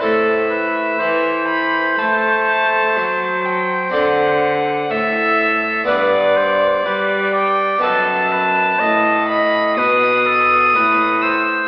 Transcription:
<<
  \new Staff \with { instrumentName = "Violin" } { \time 4/4 \key a \dorian \tempo 4 = 62 e''4. b''8 a''4. g''8 | fis''4 e''4 d''4. g''8 | a''4. b''8 dis'''4. e'''8 | }
  \new Staff \with { instrumentName = "Oboe" } { \time 4/4 \key a \dorian a'8 b'8 c''2.~ | c''8 r8 a'4 b'8 c''8 b'8 d''8 | a'8 b'8 dis''8 dis''8 b'8 a'8 b'8 c''8 | }
  \new Staff \with { instrumentName = "Harpsichord" } { \time 4/4 \key a \dorian <c' e' a'>1 | <c' d' a'>2 <b d' b'>2 | <b dis' b'>1 | }
  \new Staff \with { instrumentName = "Harpsichord" } { \clef bass \time 4/4 \key a \dorian a,4 e4 a4 fis4 | d4 a,4 g,4 g4 | fis,4 a,4 b,4 a,4 | }
  \new Staff \with { instrumentName = "Cello" } { \clef bass \time 4/4 \key a \dorian a,4 e4 a4 fis4 | d4 a,4 g,4 g4 | fis,4 a,4 b,4 a,4 | }
>>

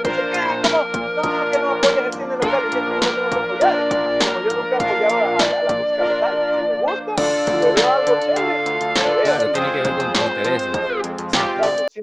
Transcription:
<<
  \new Staff \with { instrumentName = "Lead electric guitar" } { \time 4/4 \key bes \mixolydian \tempo 4 = 101 c''4 bes'2~ bes'8 r8 | bes'4 bes'4 d''8 d''8 bes'4 | f''4 d''2~ d''8 c''8 | d''4 d''4 f''4 d''4 |
c''4 c''4. r4 d''8 | }
  \new Staff \with { instrumentName = "Analog polysynth" } { \time 4/4 \key bes \mixolydian <d' f' bes'>4 r4 <d' f' bes'>4 r4 | <d' f' bes'>4 r4 <d' f' bes'>4 r4 | <d' f' bes'>4 r4 <d' f' bes'>4 r4 | <d' f' a'>4 r2 <d' f' a'>8 r8 |
<c' f' aes'>4 r2 <c' f' g'>8 r8 | }
  \new Staff \with { instrumentName = "Analog synth pad" } { \time 4/4 \key bes \mixolydian <f bes d'>1~ | <f bes d'>1~ | <f bes d'>1 | <d d' f' a'>1 |
<aes c'>1 | }
  \new Staff \with { instrumentName = "Analog synth bass" } { \clef bass \time 4/4 \key bes \mixolydian bes,,16 r16 bes,,16 bes,,16 bes,,16 r16 bes,16 r16 bes,,16 r16 bes,,16 bes,,16 bes,,16 r16 aes,,16 r16 | bes,,16 r16 bes,,16 bes,,16 bes,,16 r16 bes,16 r16 bes,,16 r16 bes,,16 bes,,16 bes,,16 r16 aes,,16 r16 | bes,,16 r16 bes,,16 bes,,16 bes,,16 r16 bes,16 r2 r16 | d,16 r16 d,16 d,16 d,16 r16 d16 r16 d,16 r16 d,16 d,16 d,16 r16 ees,16 r16 |
f,16 r16 f,16 f,16 f,16 r16 f16 r16 f,16 r16 f,16 f,16 f,16 r16 d,16 r16 | }
  \new DrumStaff \with { instrumentName = "Drums" } \drummode { \time 4/4 <hh bd>8 hh8 <hh sn>8 <hh bd>8 <hh bd>8 hh8 <hh sn>8 hh8 | <hh bd>8 hh8 <hh sn>8 <hh bd>8 hh8 <hh bd>8 <hh sn>8 hh8 | <hh bd>8 hh8 <hh sn>8 <hh bd>8 r4 r4 | <cymc hh bd>8 <hh bd>16 hh16 <hh sn>8 hh16 hh16 hh8 hh16 hh16 <hh sn>8 hho16 hh16 |
hh8 <hh bd>16 hh16 <hh sn>8 hh16 hh16 <hh bd>8 hh16 hh16 <hh sn>8 hho16 hh16 | }
>>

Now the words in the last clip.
me dice, ¿qué? ¿Cómo? No, que no apoyas el cine local. Y yo es que no lo tengo que apoyar. Como yo nunca he apoyado a, a la música local. Si me gusta y le veo algo chévere, lo veo. Claro, tiene que ver con tus intereses. Exacto. Exacto. Si